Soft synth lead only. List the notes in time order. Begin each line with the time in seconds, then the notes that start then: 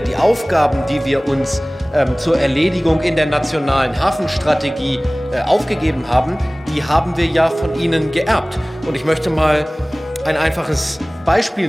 Already playing: B4
0.19 A#4
0.48 C#5
2.09 B4
2.35 C#5
2.89 D#5
3.43 F#5
3.96 D#5
4.38 C#5
4.79 B4
7.50 G#4
8.31 F#4
9.12 A#4
9.39 B4
9.94 B4
10.21 C#5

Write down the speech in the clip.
die Aufgaben, die wir uns zur Erledigung in der nationalen Hafenstrategie äh, aufgegeben haben, die haben wir ja von Ihnen geerbt. Und ich möchte mal ein einfaches Beispiel